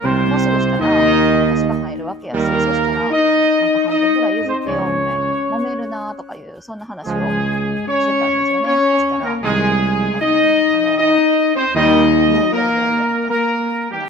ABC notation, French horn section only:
X:1
M:3/4
L:1/16
Q:1/4=78
K:Ebmix
V:1 name="French horn section"
C4 E6 z2 | B,4 E4 E3 C | D8- D2 z2 | A,4 D4 D3 B, |
A,4 E4 E3 C | E4 B,4 B,3 G, |]